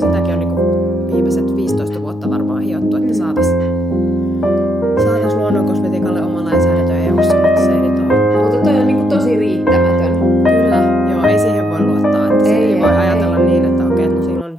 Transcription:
\new Staff \with { instrumentName = "Grand piano" } { \time 3/4 \key f \dorian \tempo 4 = 113 << { d''4 c''4 bes'4 | aes'2~ aes'8 r8 | c''2 d''8. bes'16 | c''8 aes'2 r8 |
c''4~ c''16 ees''16 d''16 ees''16 d''4 | c''8 aes'2 r8 | c''4. ees''8 f''4 | ees''4. d''8 c''4 |
d''4 c''4 bes'4 | } \\ { f,4 <g c' f'>4 <g c' f'>4 | aes,4 <aes c' ees'>4 <aes c' ees'>4 | f,4 <g c' f'>4 <g c' f'>4 | aes,4 <aes c' ees'>4 <aes c' ees'>4 |
f,4 <g c' f'>4 <g c' f'>4 | aes,4 <aes c' ees'>4 <aes c' ees'>4 | f,4 <g c' f'>4 <g c' f'>4 | aes,4 <aes c' ees'>4 <aes c' ees'>4 |
f,4 <g c' f'>4 <g c' f'>4 | } >> }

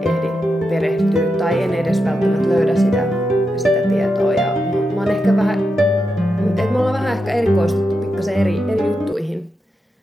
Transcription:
\new Staff \with { instrumentName = "Nylon-string guitar" } { \time 2/4 \key c \major \tempo 4 = 83 << { c''4. b'8 | a'4 g'8 r8 | \key c \minor b'4 d''4 | f''4 ees''4 |
d''4 c''4 | g'4. <c' aes'>8 | } \\ { e16 e'16 g'16 a'16 g'16 g16 e'16 g'16 | c16 e'16 g16 a16 g16 c'16 e'16 g16 | b,16 f'16 g'16 aes'16 g'16 g16 f'16 g'16 | c16 ees'16 g'16 aes'16 g'16 g16 ees'16 g'16 |
aes,16 f'16 f16 g16 aes,16 ees'16 ges'16 aes'16 | g,16 c'16 ees'16 f'16 g,16 b16 d'16 ees'16 | } >> }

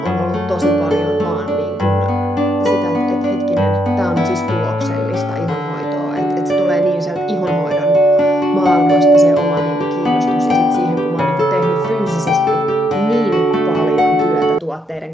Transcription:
\new Staff \with { instrumentName = "Nylon-string guitar" } { \time 2/4 \key d \major \tempo 4 = 66 << { r4 a'8 r8 | r4 b'8 r8 | \tuplet 3/2 { r4 e'8 r4 g'8 } | r4 d''8 r8 |
r4 r16 fis''8 r16 | r4 r16 g''8 r16 | r4 r16 g''8 r16 | r4 r16 fis''8 r16 | } \\ { \tuplet 3/2 { fis,8 a8 d'8~ d'8 a8 d'8 } | \tuplet 3/2 { g,8 b8 d'8~ d'8 b8 d'8 } | \tuplet 3/2 { g,8 b8 b8 a,8 cis'8 cis'8 } | \tuplet 3/2 { d8 d'8 fis'8~ fis'8 d'8 fis'8 } |
d16 d''16 fis'16 d'16 fis'8 d''16 fis'16 | d16 b'16 g'16 b16 g'8 b'16 g'16 | cis16 a'16 g'16 a16 g'8 a'16 g'16 | d16 a'16 fis'16 a16 fis'8 a'16 fis'16 | } >> }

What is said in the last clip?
on ollut tosi paljon vaan niin kuin sitä, että, että hetkinen, tämä on siis tuloksellista ihonhoitoa, että, että se tulee niin sieltä ihonhoidon maailmasta se oma niin kuin kiinnostus. Ja sitten siihen, kun mä oon niin kuin tehnyt fyysisesti niin paljon työtä tuotteiden